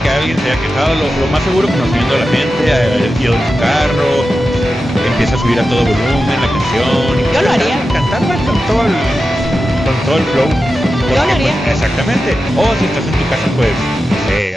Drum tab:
CC |----------------|x---------------|----------------|----------------|
RD |x-x-x-x-x-x-----|----------------|----------------|----------------|
HH |----------------|--o-o-o-o-o-o-o-|o-o-o-o-o-o-o-o-|o-o-o-o-o-o-o-o-|
SD |----o-------o---|----o-------o---|----o-------o---|----o-------o---|
FT |--------------o-|----------------|----------------|----------------|
BD |o-----o---o-----|o-----ooo-------|o-----ooo-o---o-|------ooo-------|

CC |----------------|x---------------|--------------x-|----------------|
RD |----------------|----------------|----------------|----------------|
HH |o-o-o-o-o-o-----|--o-o-o-o-o-o-o-|o-o-o-o-o-o-o---|--o-o-o-o-o-o-o-|
SD |----o-------o---|----o-------o---|----o-------o---|----o-------o---|
FT |--------------o-|----------------|----------------|----------------|
BD |o-----ooo-o-----|------ooo-------|o-----ooo-o---o-|------ooo-------|

CC |----------------|x---------------|----------------|
RD |----------------|----------------|----------------|
HH |o-o-o-o-o-o-----|--o-o-o-o-o-o-o-|o-o-o-o-o-o-o-o-|
SD |----o-------o---|----o-------o---|----o-------o---|
FT |--------------o-|----------------|----------------|
BD |o-----ooo-o-----|o-----o---o-----|o-----o-------o-|